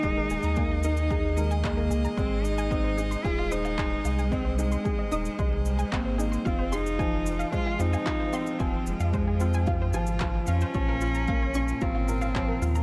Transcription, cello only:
X:1
M:4/4
L:1/8
Q:1/4=112
K:Ab
V:1 name="Cello"
E4- E A, B,2 | C E3 F E3 | C A,4 A, B,2 | C E3 F E3 |
C A,4 z2 D- | D4 C4 |]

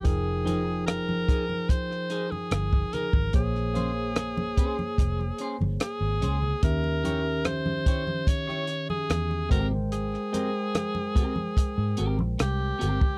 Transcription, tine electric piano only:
X:1
M:4/4
L:1/8
Q:1/4=73
K:Fm
V:1 name="Tine electric piano"
[F,EABg] [F,EAcg]4 z3 | [B,Acd] [B,Acd]4 z3 | [E,DG_f] [E,DGf]4 z2 [A,Bcg]- | [A,Bcg] [A,Bcg]4 z3 |]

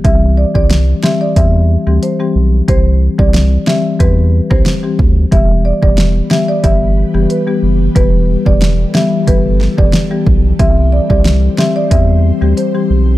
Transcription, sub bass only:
X:1
M:4/4
L:1/16
Q:1/4=91
K:Clyd
V:1 name="Sub bass" clef=bass
C,,3 C,,3 z2 E,,3 D,, z2 B,,,2 | C,,3 C,,3 z2 E,,3 C,, z2 D,,2 | E,,,3 E,,,3 z2 G,,,3 F,,, z2 F,,,2 | E,,,3 E,,,3 z2 G,,,3 E,,, z2 B,,,2 |
C,,3 C,,3 z2 E,,3 D,, z2 B,,,2 |]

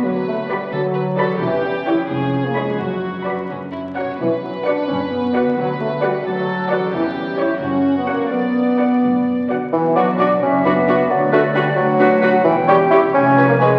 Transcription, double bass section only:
X:1
M:6/8
L:1/8
Q:3/8=87
K:Bm
V:1 name="Double bass section" clef=bass
D,,3 D,,3 | E,,,3 ^E,,,3 | F,,,3 F,,,3 | B,,,3 F,,,3 |
D,,3 D,,3 | E,,,3 F,,,3 | B,,,3 F,,,3 | B,,,3 F,,,3 |
D,,3 D,,3 | E,,,3 ^E,,,3 |]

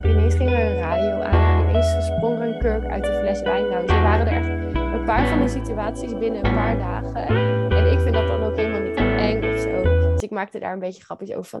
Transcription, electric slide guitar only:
X:1
M:12/8
L:1/8
Q:3/8=47
K:A
V:1 name="Electric slide guitar"
=G B e2 e2 z d B G E E- | E3 z2 [=GB] [GB] [GB] [EA] [EA] [EA] B |]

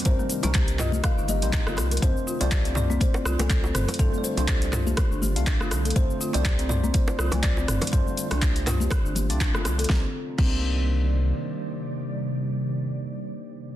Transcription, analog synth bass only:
X:1
M:4/4
L:1/16
Q:"Swing 16ths" 1/4=122
K:Cdor
V:1 name="Analog synth bass" clef=bass
C,, z2 C,,4- C,, z G,,,2 B,,,2 G,,, C,,2 | C,, z2 C,,4- C,, z2 C,, C,,3 G,,, z | C,, z2 C,,4- C,, z G,,,2 C,,2 G,,, C,,2 | C,, z2 C,,4- C,, z2 C,, C,,3 G,,, z |
C,, z2 C,,4- C,, z G,,,2 C,,2 G,,, C,,2 | C,, z3 C,,8 z4 | z16 |]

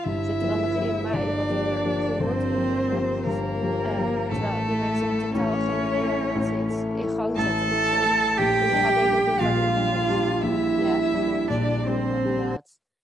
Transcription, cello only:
X:1
M:12/8
L:1/8
Q:3/8=58
K:Gdor
V:1 name="Cello"
E3 D3 C3 B,3 | A,3 ^C4- C z A3 | G3 F3 E3 D C2 |]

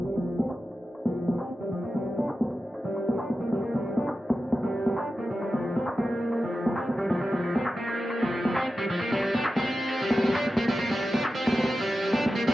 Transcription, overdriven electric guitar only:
X:1
M:4/4
L:1/16
Q:"Swing 16ths" 1/4=134
K:Gm
V:1 name="Overdriven electric guitar" clef=bass
G, F,2 C z4 z F,3 C z G, F, | B, G,2 D z4 z G,3 D z B, G, | B, G,2 D z4 z G,3 D z B, G, | G, F,2 C z B,4 F,3 C z G, F, |
G, F,2 C z B,4 F,3 C z G, F, | B, G,2 D z C4 G,3 D z B, G, | B, G,2 D z C4 G,3 D z B, G, |]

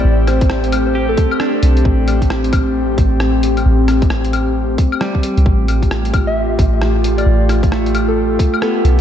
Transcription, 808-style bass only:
X:1
M:4/4
L:1/16
Q:"Swing 16ths" 1/4=133
K:Am
V:1 name="808-style bass" clef=bass
A,,,8- A,,,2 z4 B,,,2 | z8 z2 A,,,6 | A,,,8- A,,,2 z4 z C,, | A,,,8- A,,,2 A,,,6 |
A,,,8- A,,,2 z4 B,,,2 |]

